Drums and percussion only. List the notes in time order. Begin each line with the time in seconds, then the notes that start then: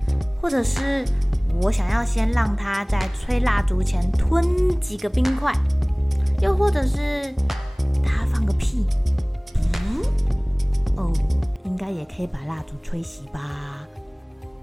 0.09 shaker
0.21 kick, shaker
0.50 shaker
0.65 shaker
0.77 kick, clap, shaker
1.06 shaker
1.21 shaker
1.33 kick, shaker
1.62 shaker
1.77 shaker
1.89 kick, shaker
2.18 shaker
2.33 shaker
2.45 kick, shaker
2.74 shaker
2.89 shaker
3.01 kick, clap, shaker
3.31 shaker
3.46 shaker
3.57 kick, shaker
3.87 shaker
4.02 shaker
4.14 kick, shaker
4.43 shaker
4.58 shaker
4.70 kick, shaker
4.99 shaker
5.14 shaker
5.26 kick, clap, shaker
5.54 shaker
5.70 shaker
5.82 kick, shaker
6.11 shaker
6.26 shaker
6.38 kick, shaker
6.67 shaker
6.82 shaker
6.94 kick, shaker
7.23 shaker
7.39 shaker
7.50 kick, clap, shaker
7.79 shaker
7.94 shaker
8.06 kick, shaker
8.35 shaker
8.50 shaker
8.62 kick, shaker
8.91 shaker
9.06 shaker
9.18 kick, shaker
9.47 shaker
9.63 shaker
9.74 kick, clap, shaker
10.03 shaker
10.18 shaker
10.30 kick, shaker
10.60 shaker
10.74 shaker
10.87 kick, shaker
11.15 shaker
11.30 shaker
11.43 kick, shaker